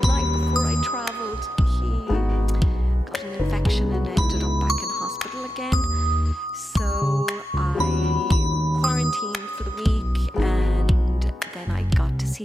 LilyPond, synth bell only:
\new Staff \with { instrumentName = "Synth bell" } { \time 4/4 \key cis \minor \tempo 4 = 58 b''8 dis'''2 r4. | b''8 cis'''4 dis'''4 cis'''4 b''8 | b''8 dis'''2 r4. | }